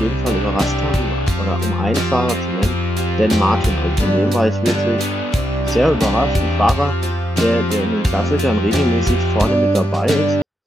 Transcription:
0.00 0.53 C2 medium
0.00 1.28 C3 medium
0.00 0.27 G3 medium
0.00 1.27 G3 medium
0.00 0.27 C4 medium
0.00 0.27 D4 medium
0.00 0.25 G4 medium
0.00 0.60 G4 medium
0.26 0.59 C4 soft
0.26 0.60 D4 soft
0.26 0.60 G4 medium
0.26 closed hi-hat medium
0.59 0.90 C2 medium
0.59 0.94 C3 medium
0.59 0.94 G3 medium
0.59 0.94 C4 medium
0.59 0.93 D4 medium
0.59 0.93 G4 medium
0.59 snare medium
0.59 closed hi-hat medium
0.94 1.24 C2 medium
0.94 1.26 C4 soft
0.94 1.27 D4 medium
0.94 1.27 G4 medium
0.94 kick medium
0.94 closed hi-hat medium
1.26 2.50 F2 medium
1.26 1.61 F3 medium
1.26 1.60 C4 medium
1.26 1.60 F4 medium
1.26 1.58 G4 medium
1.26 kick loud
1.26 closed hi-hat medium
1.59 1.93 C4 soft
1.59 1.94 F4 medium
1.59 1.94 G4 medium
1.59 closed hi-hat medium
1.94 2.29 F3 medium
1.94 2.28 C4 medium
1.94 2.27 F4 medium
1.94 2.27 G4 medium
1.94 snare loud
1.94 closed hi-hat medium
2.28 2.62 C4 soft
2.28 2.62 F4 soft
2.28 2.63 G4 soft
2.28 closed hi-hat medium
2.62 3.24 F2 medium
2.62 2.97 F3 medium
2.62 2.97 C4 medium
2.62 2.97 F4 medium
2.62 2.96 G4 medium
2.62 kick medium
2.62 closed hi-hat medium
2.97 3.31 C4 soft
2.97 3.32 F4 soft
2.97 3.31 G4 medium
2.97 closed hi-hat medium
3.30 3.62 F2 medium
3.30 3.65 F3 medium
3.30 3.65 C4 medium
3.30 3.65 F4 medium
3.30 3.64 G4 medium
3.30 snare medium
3.30 closed hi-hat medium
3.64 3.95 D2 medium
3.64 4.00 C4 soft
3.64 3.99 F4 medium
3.64 3.99 G4 medium
3.64 kick medium
3.64 closed hi-hat medium
3.97 5.20 G2 medium
3.97 4.33 G2 medium
3.97 4.33 D3 medium
3.97 4.33 G3 medium
3.97 4.32 B3 medium
3.97 4.31 D4 medium
3.97 4.32 G4 medium
3.97 kick loud
3.97 closed hi-hat medium
4.32 4.65 G3 soft
4.32 4.65 B3 soft
4.32 4.65 D4 medium
4.32 4.66 G4 medium
4.32 closed hi-hat medium
4.66 5.00 G2 medium
4.66 5.00 D3 medium
4.66 4.99 G3 medium
4.66 4.99 B3 medium
4.66 4.98 D4 medium
4.66 4.97 G4 medium
4.66 snare loud
4.66 closed hi-hat medium
4.98 5.31 G3 soft
4.98 5.33 B3 medium
4.98 5.33 D4 soft
4.98 5.33 G4 medium
4.98 closed hi-hat medium
5.32 5.95 C2 medium
5.32 6.69 C3 medium
5.32 5.67 G3 medium
5.32 5.67 C4 medium
5.32 5.66 D4 medium
5.32 5.65 G4 medium
5.32 kick loud
5.32 closed hi-hat medium
5.66 6.00 C4 soft
5.66 6.01 D4 medium
5.66 6.01 G4 medium
5.66 closed hi-hat soft
6.00 6.32 C2 medium
6.00 6.35 C3 medium
6.00 6.35 G3 medium
6.00 6.35 C4 medium
6.00 6.35 D4 medium
6.00 6.34 G4 medium
6.00 snare medium
6.00 closed hi-hat medium
6.35 6.66 E2 medium
6.35 6.68 C4 soft
6.35 6.68 D4 medium
6.35 6.68 G4 medium
6.35 kick medium
6.35 closed hi-hat medium
6.68 7.91 F2 medium
6.68 7.03 F3 medium
6.68 7.02 C4 medium
6.68 7.01 F4 medium
6.68 7.01 G4 medium
6.68 kick loud
6.68 closed hi-hat medium
7.02 7.36 C4 medium
7.02 7.35 F4 medium
7.02 7.36 G4 medium
7.02 closed hi-hat medium
7.36 7.70 F3 medium
7.36 7.69 C4 medium
7.36 7.69 F4 medium
7.36 7.68 G4 medium
7.36 snare loud
7.36 closed hi-hat medium
7.69 8.03 C4 soft
7.69 8.04 F4 medium
7.69 8.04 G4 medium
7.69 closed hi-hat medium
8.04 8.65 F2 medium
8.04 8.38 F3 medium
8.04 8.37 C4 medium
8.04 8.37 F4 medium
8.04 8.36 G4 medium
8.04 kick loud
8.04 closed hi-hat medium
8.38 8.71 C4 soft
8.38 8.70 F4 soft
8.38 8.71 G4 medium
8.38 closed hi-hat medium
8.71 9.03 F2 medium
8.71 9.06 F3 medium
8.71 9.06 C4 medium
8.71 9.06 F4 medium
8.71 9.04 G4 medium
8.71 snare medium
8.71 closed hi-hat medium
9.06 9.37 F2 medium
9.06 9.39 C4 soft
9.06 9.40 F4 medium
9.06 9.39 G4 medium
9.06 kick medium
9.06 closed hi-hat medium
9.40 9.74 G2 medium
9.40 10.42 G2 medium
9.40 9.74 D3 medium
9.40 9.74 G3 medium
9.40 9.74 B3 medium
9.40 9.73 D4 medium
9.40 9.73 G4 medium
9.40 kick loud
9.40 closed hi-hat medium
9.74 10.07 G3 soft
9.74 10.07 B3 soft
9.74 10.08 D4 soft
9.74 10.08 G4 medium
9.74 closed hi-hat medium
9.93 snare soft
10.07 10.41 G2 medium
10.07 10.42 D3 medium
10.07 10.42 G3 medium
10.07 10.42 B3 medium
10.07 10.42 D4 medium
10.07 10.42 G4 medium
10.07 snare loud
10.07 closed hi-hat medium

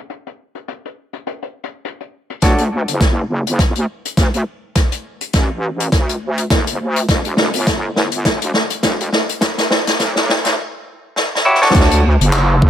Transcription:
0.10 closed hi-hat medium
0.27 closed hi-hat soft
0.55 closed hi-hat medium
0.68 closed hi-hat medium
0.85 closed hi-hat soft
1.13 closed hi-hat medium
1.27 closed hi-hat medium
1.42 closed hi-hat soft
1.64 closed hi-hat medium
1.85 closed hi-hat medium
2.00 closed hi-hat soft
2.30 closed hi-hat medium
2.42 2.85 D2 medium
2.42 2.62 D4 medium
2.42 2.62 F#4 medium
2.42 2.62 A4 medium
2.42 2.62 C#5 medium
2.42 kick medium
2.42 snare soft
2.42 closed hi-hat medium
2.58 closed hi-hat soft
2.88 3.73 F#1 medium
2.88 closed hi-hat medium
3.01 kick medium
3.01 snare medium
3.01 closed hi-hat medium
3.47 closed hi-hat medium
3.59 kick loud
3.59 snare medium
3.59 closed hi-hat medium
3.75 3.86 D2 medium
3.75 closed hi-hat soft
4.05 closed hi-hat medium
4.17 4.44 D2 medium
4.17 kick medium
4.17 snare medium
4.17 closed hi-hat medium
4.34 closed hi-hat medium
4.75 kick medium
4.75 snare medium
4.75 closed hi-hat medium
4.92 closed hi-hat medium
5.21 closed hi-hat medium
5.33 5.90 A1 loud
5.33 kick medium
5.33 snare medium
5.33 closed hi-hat medium
5.80 closed hi-hat medium
5.92 6.48 D2 medium
5.92 kick medium
5.92 snare medium
5.92 closed hi-hat medium
6.09 closed hi-hat medium
6.38 closed hi-hat medium
6.50 6.77 F#1 loud
6.50 kick medium
6.50 snare medium
6.50 closed hi-hat medium
6.67 closed hi-hat medium
6.80 7.07 D2 loud
6.96 closed hi-hat medium
7.09 7.51 E1 medium
7.09 kick loud
7.09 snare medium
7.09 closed hi-hat medium
7.25 closed hi-hat medium
7.37 snare medium
7.53 8.39 G1 loud
7.53 closed hi-hat medium
7.55 closed hi-hat medium
7.55 closed hi-hat soft
7.60 closed hi-hat soft
7.62 closed hi-hat soft
7.64 kick medium
7.64 snare medium
7.64 closed hi-hat soft
7.67 closed hi-hat medium
7.96 snare medium
8.12 closed hi-hat medium
8.25 kick loud
8.25 snare medium
8.25 closed hi-hat medium
8.41 8.52 E1 medium
8.41 closed hi-hat medium
8.54 snare medium
8.70 closed hi-hat medium
8.83 9.10 E1 loud
8.83 kick loud
8.83 snare medium
8.83 closed hi-hat medium
9.00 closed hi-hat soft
9.12 snare medium
9.29 closed hi-hat medium
9.41 kick loud
9.41 snare medium
9.41 closed hi-hat medium
9.58 snare medium
9.58 closed hi-hat medium
9.71 snare loud
9.87 snare medium
9.87 closed hi-hat medium
9.99 10.56 B1 medium
9.99 kick loud
9.99 snare medium
9.99 closed hi-hat medium
10.16 snare medium
10.29 snare loud
10.45 snare medium
10.45 closed hi-hat medium
11.16 snare medium
11.35 snare medium
11.45 11.59 E4 medium
11.45 11.59 F#4 medium
11.45 11.59 G4 medium
11.45 11.59 C#5 medium
11.55 snare soft
11.62 12.04 D4 medium
11.62 12.04 F#4 medium
11.62 12.04 A4 medium
11.62 12.04 C#5 loud
11.62 snare soft
11.65 snare medium
11.70 snare medium
11.74 12.18 D2 loud
11.74 kick loud
11.74 snare medium
11.74 closed hi-hat medium
11.74 crash loud
11.80 snare medium
11.91 closed hi-hat medium
12.20 12.70 F#1 loud
12.20 closed hi-hat medium
12.32 clap loud
12.32 closed hi-hat medium
12.62 kick loud

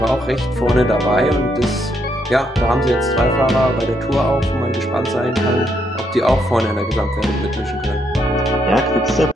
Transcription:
0.00 0.33 B1 medium
0.00 0.20 E4 medium
0.07 closed hi-hat medium
0.21 0.36 D4 medium
0.38 0.66 B1 medium
0.38 0.54 B3 medium
0.38 closed hi-hat medium
0.56 0.69 A#3 medium
0.66 1.58 G#1 medium
0.66 1.57 F#3 medium
0.66 0.83 A3 medium
0.66 0.99 B3 medium
0.66 1.58 D4 medium
0.66 kick loud
0.66 closed hi-hat medium
0.85 0.99 G#3 medium
1.00 1.30 B3 medium
1.00 closed hi-hat medium
1.31 kick medium
1.31 closed hi-hat medium
1.61 2.51 G#1 medium
1.61 1.77 D5 loud
1.61 snare loud
1.61 closed hi-hat medium
1.80 1.93 A4 medium
1.93 2.08 G#4 medium
1.93 closed hi-hat medium
2.04 2.08 C#5 medium
2.08 2.23 D5 medium
2.25 2.39 A4 medium
2.25 closed hi-hat medium
2.40 2.55 G4 medium
2.56 3.14 C#2 medium
2.56 3.45 A3 medium
2.56 3.45 B3 soft
2.56 3.45 F4 medium
2.56 2.71 D5 medium
2.56 kick loud
2.56 closed hi-hat medium
2.73 2.87 A4 medium
2.87 3.19 G4 medium
2.87 closed hi-hat medium
3.18 3.47 A1 medium
3.18 5.01 C#4 medium
3.18 4.41 E4 loud
3.18 kick medium
3.18 closed hi-hat medium
3.49 4.07 A1 medium
3.49 3.77 A3 soft
3.49 3.77 B3 soft
3.49 3.78 F4 medium
3.49 snare loud
3.49 closed hi-hat medium
3.80 closed hi-hat medium
4.11 4.40 A1 medium
4.11 snare soft
4.11 closed hi-hat medium
4.40 5.31 F#2 medium
4.40 5.30 G#3 soft
4.40 5.31 A3 soft
4.40 5.31 E4 medium
4.40 kick loud
4.40 closed hi-hat medium
4.74 closed hi-hat medium
5.05 closed hi-hat medium
5.33 6.25 F#2 medium
5.33 5.63 G#3 soft
5.33 5.63 A3 soft
5.33 5.36 F5 medium
5.33 closed hi-hat medium
5.37 5.64 E4 soft
5.37 5.66 F#5 loud
5.37 snare loud
5.67 5.97 E5 medium
5.67 closed hi-hat medium
5.98 6.28 C#5 medium
5.98 closed hi-hat medium
6.27 6.87 F#2 medium
6.27 6.58 B4 medium
6.27 kick loud
6.27 snare soft
6.27 closed hi-hat medium
6.60 6.90 C#5 medium
6.60 closed hi-hat medium
6.91 7.20 C#2 medium
6.91 7.22 B4 medium
6.91 closed hi-hat medium
7.22 7.81 C#2 medium
7.22 snare loud
7.22 closed hi-hat medium
7.27 7.55 G#4 medium
7.53 closed hi-hat medium
7.57 7.85 F#4 medium
7.84 8.13 C#2 medium
7.84 8.15 G#4 medium
7.84 closed hi-hat medium
8.15 9.04 B1 medium
8.15 9.31 A3 medium
8.15 9.31 C#4 soft
8.15 9.31 D#4 medium
8.15 kick loud
8.15 closed hi-hat medium
8.19 8.47 F#4 medium
8.46 9.31 F#4 medium
8.46 closed hi-hat medium
8.77 closed hi-hat medium
9.08 9.31 B1 medium
9.08 snare loud
9.08 closed hi-hat medium

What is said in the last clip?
war auch recht vorne dabei. Und das, ja, da haben sie jetzt zwei Fahrer bei der Tour auch, wo man gespannt sein kann, ob die auch vorne in der Gesamtwertung mitmischen können. Ja, Quickstep